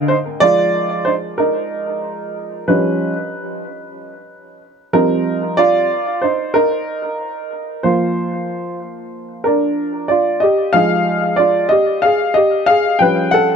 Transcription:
0, 0, Header, 1, 2, 480
1, 0, Start_track
1, 0, Tempo, 645161
1, 72, Time_signature, 4, 2, 24, 8
1, 10083, End_track
2, 0, Start_track
2, 0, Title_t, "Upright piano"
2, 0, Program_c, 0, 0
2, 62, Note_on_c, 0, 72, 94
2, 79, Note_on_c, 0, 63, 65
2, 117, Note_off_c, 0, 72, 0
2, 132, Note_off_c, 0, 63, 0
2, 300, Note_on_c, 0, 74, 120
2, 306, Note_on_c, 0, 53, 51
2, 310, Note_on_c, 0, 56, 51
2, 317, Note_on_c, 0, 63, 63
2, 317, Note_on_c, 0, 65, 80
2, 765, Note_off_c, 0, 65, 0
2, 780, Note_on_c, 0, 72, 93
2, 784, Note_off_c, 0, 63, 0
2, 795, Note_on_c, 0, 63, 71
2, 801, Note_off_c, 0, 74, 0
2, 835, Note_off_c, 0, 72, 0
2, 849, Note_off_c, 0, 63, 0
2, 1025, Note_on_c, 0, 70, 87
2, 1039, Note_on_c, 0, 63, 70
2, 1960, Note_off_c, 0, 53, 0
2, 1961, Note_off_c, 0, 56, 0
2, 1966, Note_off_c, 0, 63, 0
2, 1992, Note_on_c, 0, 53, 51
2, 1992, Note_on_c, 0, 71, 75
2, 1997, Note_on_c, 0, 55, 50
2, 2000, Note_on_c, 0, 61, 58
2, 2003, Note_on_c, 0, 63, 63
2, 2017, Note_off_c, 0, 70, 0
2, 2324, Note_off_c, 0, 53, 0
2, 2327, Note_off_c, 0, 55, 0
2, 2328, Note_off_c, 0, 61, 0
2, 2682, Note_off_c, 0, 71, 0
2, 2688, Note_off_c, 0, 63, 0
2, 3669, Note_on_c, 0, 53, 52
2, 3670, Note_on_c, 0, 70, 95
2, 3674, Note_on_c, 0, 55, 48
2, 3676, Note_on_c, 0, 60, 60
2, 3678, Note_on_c, 0, 63, 71
2, 4125, Note_off_c, 0, 63, 0
2, 4145, Note_on_c, 0, 74, 104
2, 4157, Note_on_c, 0, 65, 86
2, 4166, Note_off_c, 0, 70, 0
2, 4361, Note_off_c, 0, 53, 0
2, 4363, Note_off_c, 0, 55, 0
2, 4364, Note_off_c, 0, 60, 0
2, 4605, Note_off_c, 0, 65, 0
2, 4624, Note_on_c, 0, 72, 82
2, 4640, Note_on_c, 0, 63, 65
2, 4643, Note_off_c, 0, 74, 0
2, 4860, Note_off_c, 0, 63, 0
2, 4865, Note_on_c, 0, 70, 98
2, 4876, Note_off_c, 0, 72, 0
2, 4879, Note_on_c, 0, 63, 71
2, 5806, Note_off_c, 0, 63, 0
2, 5828, Note_on_c, 0, 72, 77
2, 5833, Note_on_c, 0, 53, 50
2, 5837, Note_on_c, 0, 58, 47
2, 5842, Note_on_c, 0, 65, 61
2, 5857, Note_off_c, 0, 70, 0
2, 6520, Note_off_c, 0, 72, 0
2, 6529, Note_off_c, 0, 65, 0
2, 7023, Note_on_c, 0, 70, 74
2, 7041, Note_on_c, 0, 62, 65
2, 7478, Note_off_c, 0, 70, 0
2, 7487, Note_off_c, 0, 62, 0
2, 7501, Note_on_c, 0, 74, 76
2, 7522, Note_on_c, 0, 65, 64
2, 7723, Note_off_c, 0, 53, 0
2, 7725, Note_off_c, 0, 58, 0
2, 7739, Note_on_c, 0, 75, 87
2, 7741, Note_off_c, 0, 65, 0
2, 7754, Note_off_c, 0, 74, 0
2, 7761, Note_on_c, 0, 67, 72
2, 7980, Note_off_c, 0, 67, 0
2, 7980, Note_on_c, 0, 77, 100
2, 7989, Note_on_c, 0, 53, 57
2, 7993, Note_off_c, 0, 75, 0
2, 7993, Note_on_c, 0, 56, 50
2, 7999, Note_on_c, 0, 63, 67
2, 8000, Note_on_c, 0, 68, 73
2, 8447, Note_off_c, 0, 68, 0
2, 8455, Note_on_c, 0, 74, 88
2, 8478, Note_on_c, 0, 65, 62
2, 8481, Note_off_c, 0, 77, 0
2, 8681, Note_off_c, 0, 53, 0
2, 8683, Note_off_c, 0, 56, 0
2, 8686, Note_off_c, 0, 63, 0
2, 8696, Note_on_c, 0, 75, 97
2, 8698, Note_off_c, 0, 65, 0
2, 8711, Note_off_c, 0, 74, 0
2, 8718, Note_on_c, 0, 67, 68
2, 8939, Note_off_c, 0, 67, 0
2, 8943, Note_on_c, 0, 77, 91
2, 8952, Note_off_c, 0, 75, 0
2, 8964, Note_on_c, 0, 68, 73
2, 9181, Note_off_c, 0, 68, 0
2, 9182, Note_on_c, 0, 75, 101
2, 9195, Note_off_c, 0, 77, 0
2, 9203, Note_on_c, 0, 67, 69
2, 9421, Note_off_c, 0, 67, 0
2, 9422, Note_on_c, 0, 77, 103
2, 9434, Note_off_c, 0, 75, 0
2, 9444, Note_on_c, 0, 68, 76
2, 9662, Note_off_c, 0, 68, 0
2, 9664, Note_on_c, 0, 79, 93
2, 9673, Note_on_c, 0, 53, 48
2, 9674, Note_off_c, 0, 77, 0
2, 9680, Note_on_c, 0, 55, 46
2, 9683, Note_on_c, 0, 61, 54
2, 9685, Note_on_c, 0, 71, 82
2, 9902, Note_off_c, 0, 71, 0
2, 9904, Note_on_c, 0, 78, 105
2, 9915, Note_off_c, 0, 79, 0
2, 9924, Note_on_c, 0, 69, 76
2, 10083, Note_off_c, 0, 53, 0
2, 10083, Note_off_c, 0, 55, 0
2, 10083, Note_off_c, 0, 61, 0
2, 10083, Note_off_c, 0, 69, 0
2, 10083, Note_off_c, 0, 78, 0
2, 10083, End_track
0, 0, End_of_file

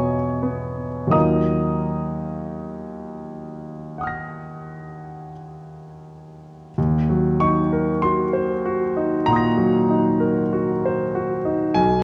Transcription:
0, 0, Header, 1, 2, 480
1, 0, Start_track
1, 0, Key_signature, -6, "minor"
1, 0, Tempo, 1428571
1, 383, Time_signature, 4, 2, 24, 8
1, 868, Tempo, 1395349
1, 2308, Tempo, 1250000
1, 4328, End_track
2, 0, Start_track
2, 0, Title_t, "Grand piano"
2, 0, Program_c, 0, 0
2, 0, Control_c, 0, 64, 127
2, 0, Note_on_c, 0, 40, 35
2, 0, Note_on_c, 0, 47, 36
2, 0, Note_on_c, 0, 59, 31
2, 0, Note_on_c, 0, 73, 49
2, 0, Note_on_c, 0, 75, 53
2, 0, Note_on_c, 0, 80, 52
2, 0, Note_on_c, 0, 82, 55
2, 0, Note_on_c, 0, 85, 64
2, 0, Note_on_c, 0, 87, 70
2, 49, Note_off_c, 0, 59, 0
2, 141, Note_on_c, 0, 59, 33
2, 286, Note_off_c, 0, 47, 0
2, 360, Note_on_c, 0, 39, 39
2, 362, Note_on_c, 0, 54, 29
2, 367, Note_off_c, 0, 40, 0
2, 368, Note_on_c, 0, 63, 29
2, 369, Note_off_c, 0, 80, 0
2, 371, Note_off_c, 0, 73, 0
2, 371, Note_on_c, 0, 65, 26
2, 372, Note_on_c, 0, 70, 30
2, 374, Note_off_c, 0, 87, 0
2, 374, Note_on_c, 0, 87, 56
2, 376, Note_off_c, 0, 82, 0
2, 376, Note_on_c, 0, 82, 44
2, 378, Note_off_c, 0, 75, 0
2, 378, Note_on_c, 0, 75, 45
2, 381, Note_off_c, 0, 85, 0
2, 383, Note_off_c, 0, 59, 0
2, 390, Control_c, 0, 64, 0
2, 466, Control_c, 0, 64, 127
2, 1349, Note_on_c, 0, 78, 27
2, 1353, Note_off_c, 0, 87, 0
2, 1358, Note_on_c, 0, 87, 25
2, 1367, Note_on_c, 0, 89, 27
2, 1379, Note_on_c, 0, 94, 26
2, 1811, Note_off_c, 0, 75, 0
2, 1811, Note_off_c, 0, 82, 0
2, 2283, Note_off_c, 0, 39, 0
2, 2283, Note_off_c, 0, 54, 0
2, 2287, Note_off_c, 0, 63, 0
2, 2288, Note_off_c, 0, 65, 0
2, 2289, Note_off_c, 0, 70, 0
2, 2294, Note_off_c, 0, 78, 0
2, 2299, Note_off_c, 0, 87, 0
2, 2303, Note_off_c, 0, 89, 0
2, 2309, Note_off_c, 0, 94, 0
2, 2312, Note_on_c, 0, 39, 48
2, 2315, Control_c, 0, 64, 0
2, 2382, Control_c, 0, 64, 127
2, 2432, Note_on_c, 0, 54, 38
2, 2550, Note_on_c, 0, 85, 80
2, 2552, Note_on_c, 0, 63, 41
2, 2626, Note_off_c, 0, 54, 0
2, 2674, Note_on_c, 0, 70, 42
2, 2745, Note_off_c, 0, 63, 0
2, 2788, Note_on_c, 0, 84, 69
2, 2791, Note_off_c, 0, 85, 0
2, 2793, Note_on_c, 0, 66, 42
2, 2864, Note_off_c, 0, 70, 0
2, 2908, Note_on_c, 0, 72, 46
2, 2983, Note_off_c, 0, 66, 0
2, 3032, Note_on_c, 0, 66, 48
2, 3099, Note_off_c, 0, 72, 0
2, 3152, Note_on_c, 0, 63, 46
2, 3221, Note_off_c, 0, 66, 0
2, 3255, Note_off_c, 0, 39, 0
2, 3265, Note_on_c, 0, 82, 84
2, 3266, Note_off_c, 0, 84, 0
2, 3267, Note_on_c, 0, 78, 34
2, 3270, Note_on_c, 0, 46, 41
2, 3281, Note_on_c, 0, 84, 33
2, 3290, Note_on_c, 0, 87, 33
2, 3304, Note_on_c, 0, 94, 36
2, 3342, Note_off_c, 0, 63, 0
2, 3386, Note_on_c, 0, 54, 41
2, 3462, Note_off_c, 0, 46, 0
2, 3511, Note_on_c, 0, 63, 40
2, 3582, Note_off_c, 0, 54, 0
2, 3626, Note_on_c, 0, 70, 41
2, 3706, Note_off_c, 0, 63, 0
2, 3751, Note_on_c, 0, 66, 44
2, 3826, Note_off_c, 0, 70, 0
2, 3877, Note_on_c, 0, 72, 45
2, 3948, Note_off_c, 0, 66, 0
2, 3990, Note_on_c, 0, 66, 46
2, 4068, Note_off_c, 0, 72, 0
2, 4106, Note_on_c, 0, 63, 42
2, 4182, Note_off_c, 0, 66, 0
2, 4215, Note_off_c, 0, 78, 0
2, 4219, Note_on_c, 0, 80, 83
2, 4223, Note_off_c, 0, 84, 0
2, 4223, Note_on_c, 0, 35, 48
2, 4227, Note_off_c, 0, 63, 0
2, 4227, Note_off_c, 0, 87, 0
2, 4230, Note_off_c, 0, 82, 0
2, 4234, Note_off_c, 0, 94, 0
2, 4239, Control_c, 0, 64, 0
2, 4306, Control_c, 0, 64, 127
2, 4328, Note_off_c, 0, 35, 0
2, 4328, Note_off_c, 0, 80, 0
2, 4328, End_track
0, 0, End_of_file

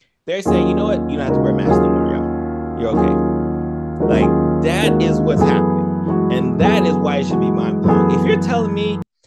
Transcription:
0, 0, Header, 1, 2, 480
1, 0, Start_track
1, 0, Tempo, 412088
1, 514, Time_signature, 3, 2, 24, 8
1, 10510, End_track
2, 0, Start_track
2, 0, Title_t, "Grand piano"
2, 0, Program_c, 0, 0
2, 530, Note_on_c, 0, 39, 41
2, 531, Note_on_c, 0, 61, 38
2, 539, Note_on_c, 0, 51, 37
2, 540, Note_on_c, 0, 54, 36
2, 540, Note_on_c, 0, 65, 38
2, 553, Note_on_c, 0, 68, 47
2, 1484, Note_on_c, 0, 49, 32
2, 1489, Note_on_c, 0, 56, 31
2, 1493, Note_on_c, 0, 63, 29
2, 1511, Note_on_c, 0, 66, 29
2, 1518, Note_on_c, 0, 70, 36
2, 1911, Note_off_c, 0, 39, 0
2, 1927, Note_off_c, 0, 51, 0
2, 1928, Note_on_c, 0, 39, 47
2, 1936, Note_off_c, 0, 54, 0
2, 1945, Note_on_c, 0, 51, 45
2, 1947, Note_off_c, 0, 61, 0
2, 1954, Note_on_c, 0, 54, 44
2, 1959, Note_off_c, 0, 65, 0
2, 1960, Note_off_c, 0, 49, 0
2, 1962, Note_off_c, 0, 56, 0
2, 1965, Note_off_c, 0, 63, 0
2, 1965, Note_on_c, 0, 61, 44
2, 1973, Note_off_c, 0, 68, 0
2, 1974, Note_off_c, 0, 66, 0
2, 1977, Note_off_c, 0, 70, 0
2, 1977, Note_on_c, 0, 65, 43
2, 1991, Note_on_c, 0, 68, 53
2, 3383, Note_off_c, 0, 39, 0
2, 3392, Note_off_c, 0, 51, 0
2, 3396, Note_off_c, 0, 54, 0
2, 3402, Note_off_c, 0, 61, 0
2, 3403, Note_on_c, 0, 39, 41
2, 3408, Note_off_c, 0, 65, 0
2, 3414, Note_off_c, 0, 68, 0
2, 3417, Note_on_c, 0, 51, 39
2, 3426, Note_on_c, 0, 54, 38
2, 3430, Note_on_c, 0, 61, 36
2, 3447, Note_on_c, 0, 65, 39
2, 3464, Note_on_c, 0, 68, 45
2, 4654, Note_on_c, 0, 53, 36
2, 4663, Note_on_c, 0, 56, 32
2, 4671, Note_on_c, 0, 63, 33
2, 4672, Note_on_c, 0, 66, 32
2, 4686, Note_on_c, 0, 70, 38
2, 4768, Note_off_c, 0, 39, 0
2, 4785, Note_on_c, 0, 39, 45
2, 4789, Note_off_c, 0, 51, 0
2, 4806, Note_on_c, 0, 51, 41
2, 4817, Note_off_c, 0, 54, 0
2, 4831, Note_off_c, 0, 53, 0
2, 4835, Note_on_c, 0, 54, 39
2, 4836, Note_off_c, 0, 56, 0
2, 4839, Note_off_c, 0, 63, 0
2, 4840, Note_off_c, 0, 66, 0
2, 4842, Note_off_c, 0, 61, 0
2, 4847, Note_off_c, 0, 70, 0
2, 4859, Note_on_c, 0, 61, 39
2, 4863, Note_off_c, 0, 65, 0
2, 4871, Note_off_c, 0, 68, 0
2, 4882, Note_on_c, 0, 65, 41
2, 4917, Note_on_c, 0, 68, 46
2, 5605, Note_off_c, 0, 51, 0
2, 5622, Note_on_c, 0, 51, 33
2, 5637, Note_on_c, 0, 56, 31
2, 5641, Note_on_c, 0, 58, 34
2, 5650, Note_on_c, 0, 63, 34
2, 5659, Note_on_c, 0, 66, 36
2, 6250, Note_on_c, 0, 42, 45
2, 6252, Note_off_c, 0, 39, 0
2, 6266, Note_on_c, 0, 52, 41
2, 6270, Note_off_c, 0, 51, 0
2, 6276, Note_off_c, 0, 54, 0
2, 6277, Note_off_c, 0, 56, 0
2, 6279, Note_on_c, 0, 57, 42
2, 6280, Note_off_c, 0, 58, 0
2, 6284, Note_off_c, 0, 63, 0
2, 6286, Note_off_c, 0, 68, 0
2, 6289, Note_off_c, 0, 61, 0
2, 6289, Note_off_c, 0, 66, 0
2, 6297, Note_on_c, 0, 59, 42
2, 6300, Note_off_c, 0, 65, 0
2, 6303, Note_on_c, 0, 68, 50
2, 7042, Note_off_c, 0, 52, 0
2, 7060, Note_on_c, 0, 52, 36
2, 7083, Note_on_c, 0, 56, 32
2, 7099, Note_on_c, 0, 66, 38
2, 7664, Note_off_c, 0, 42, 0
2, 7682, Note_on_c, 0, 42, 39
2, 7691, Note_off_c, 0, 52, 0
2, 7696, Note_off_c, 0, 57, 0
2, 7708, Note_on_c, 0, 52, 37
2, 7713, Note_on_c, 0, 57, 37
2, 7714, Note_off_c, 0, 59, 0
2, 7720, Note_off_c, 0, 56, 0
2, 7727, Note_off_c, 0, 68, 0
2, 7728, Note_off_c, 0, 66, 0
2, 7731, Note_on_c, 0, 59, 38
2, 7745, Note_on_c, 0, 68, 48
2, 8475, Note_off_c, 0, 52, 0
2, 8493, Note_on_c, 0, 52, 37
2, 8510, Note_on_c, 0, 56, 33
2, 8518, Note_on_c, 0, 66, 41
2, 9114, Note_off_c, 0, 42, 0
2, 9131, Note_on_c, 0, 42, 49
2, 9135, Note_off_c, 0, 52, 0
2, 9151, Note_off_c, 0, 57, 0
2, 9152, Note_on_c, 0, 52, 44
2, 9158, Note_off_c, 0, 56, 0
2, 9162, Note_off_c, 0, 66, 0
2, 9163, Note_off_c, 0, 59, 0
2, 9168, Note_on_c, 0, 57, 48
2, 9170, Note_off_c, 0, 68, 0
2, 9185, Note_on_c, 0, 59, 49
2, 9192, Note_on_c, 0, 68, 55
2, 10510, Note_off_c, 0, 42, 0
2, 10510, Note_off_c, 0, 52, 0
2, 10510, Note_off_c, 0, 57, 0
2, 10510, Note_off_c, 0, 59, 0
2, 10510, Note_off_c, 0, 68, 0
2, 10510, End_track
0, 0, End_of_file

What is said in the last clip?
they're saying, you know what, you don't have to wear a mask no more, y'all. You're okay. Like that is what's happening. And that is why it should be mind blowing. If you're telling me